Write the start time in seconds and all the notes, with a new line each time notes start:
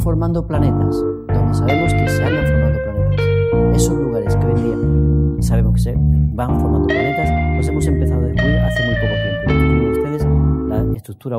0.00 A1
0.54 G1 A#3 D4 F4 A4
1.29 G1 A#3 D4 F4 A4
1.70 F5
1.86 G1
2.07 C5
2.26 C5
2.41 D2
2.97 G1
3.18 A#4
3.52 A#1 A#3 D4 F4 A#4
4.26 G1 A#3 D4 F4 A#4
4.83 D2
5.38 A#1
5.95 D2
6.49 D#2 A#3 D4 F4 G4
6.90 F5
7.23 D#2 A#3 D4 F4 G4
7.80 D#2
7.88 D#5
8.35 A#1 D#5
8.76 D#5
8.91 A1
8.96 D5
9.46 D2 C4 D#4 F#4 A4
10.20 D2 C4 D#4 F#4 A4
10.77 A1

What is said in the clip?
formando planetas, donde sabemos que se andan formando planetas. Esos lugares que hoy en día sabemos que se van formando planetas, los hemos empezado a descubrir hace muy poco tiempo. Y aquí tienen ustedes la estructura